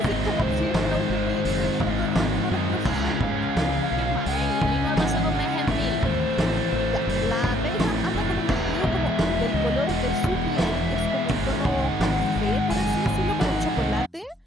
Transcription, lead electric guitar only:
0.05 0.40 D#5 medium
0.42 1.77 C5 medium
3.23 4.24 F5 loud
4.28 4.99 G#5 loud
4.99 5.70 F#5 medium
5.71 6.05 E5 loud
6.06 7.41 C5 medium
8.83 9.56 E5 loud
9.56 9.92 D#5 loud
9.87 10.54 F#5 loud
10.57 11.25 E5 medium
11.66 12.69 F#5 loud
12.70 13.40 G#5 loud
13.40 14.07 F#5 medium

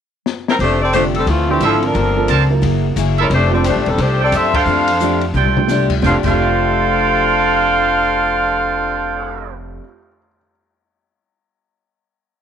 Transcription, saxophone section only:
0.49 0.54 G3 medium
0.49 0.55 C4 medium
0.49 0.55 E4 medium
0.49 0.55 A#4 medium
0.61 0.81 A3 medium
0.61 0.80 D4 medium
0.61 0.80 G4 medium
0.61 0.80 C5 medium
0.82 0.93 C4 medium
0.82 0.93 G4 medium
0.82 0.93 A4 medium
0.82 0.93 D5 medium
0.94 1.04 A3 medium
0.94 1.04 D4 medium
0.94 1.03 G4 medium
0.94 1.04 C5 medium
1.16 1.27 G3 medium
1.16 1.26 C4 medium
1.16 1.27 D4 medium
1.16 1.27 A4 medium
1.27 1.49 E3 medium
1.27 1.49 A3 medium
1.27 1.49 C4 medium
1.27 1.49 F4 medium
1.50 1.61 E3 medium
1.50 1.61 A3 medium
1.50 1.61 C4 medium
1.50 1.61 G4 medium
1.63 1.82 F3 medium
1.63 1.82 C4 medium
1.63 1.83 E4 medium
1.63 1.82 A4 medium
1.84 2.52 F3 medium
1.84 2.51 D4 medium
1.84 2.51 A4 medium
1.84 2.51 A#4 medium
3.20 3.31 G#3 medium
3.20 3.31 C#4 medium
3.20 3.31 E4 medium
3.20 3.31 A#4 medium
3.33 3.52 A3 medium
3.33 3.52 D4 medium
3.33 3.52 G4 medium
3.33 3.52 C5 medium
3.53 3.65 C4 medium
3.53 3.65 G4 medium
3.53 3.65 A4 medium
3.53 3.65 D5 medium
3.66 3.86 A3 medium
3.66 3.86 D4 medium
3.66 3.86 G4 medium
3.66 3.86 C5 medium
3.88 4.00 G3 medium
3.88 4.00 C4 medium
3.88 4.00 D4 medium
3.88 4.00 A4 medium
4.00 4.21 A3 medium
4.00 4.21 D4 medium
4.00 4.22 G4 medium
4.00 4.21 C5 medium
4.23 4.34 C4 medium
4.23 4.34 G4 medium
4.23 4.34 A4 medium
4.23 4.33 D5 medium
4.35 4.55 C4 medium
4.35 4.55 F4 medium
4.35 4.54 A4 medium
4.35 4.55 E5 medium
4.55 5.23 D4 medium
4.55 5.23 A4 medium
4.55 5.23 C5 medium
4.55 5.23 F5 medium
6.04 6.16 D4 medium
6.04 6.15 A4 medium
6.04 6.16 C5 medium
6.04 6.16 F5 medium
6.27 9.51 D4 medium
6.27 9.51 A4 medium
6.27 9.51 C5 medium
6.27 9.51 F5 medium

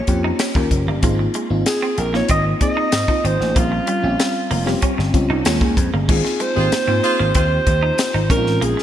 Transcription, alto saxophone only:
0.00 0.40 C#5 medium
1.67 2.01 G#4 medium
1.99 2.14 A#4 medium
2.16 2.30 C#5 loud
2.31 2.45 D#5 loud
2.62 3.28 D#5 loud
3.26 3.60 C5 loud
3.58 4.83 F4 medium
6.11 6.43 G#4 medium
6.42 7.35 C5 loud
7.36 8.26 C5 loud
8.31 8.65 A#4 loud
8.63 8.82 G#4 loud

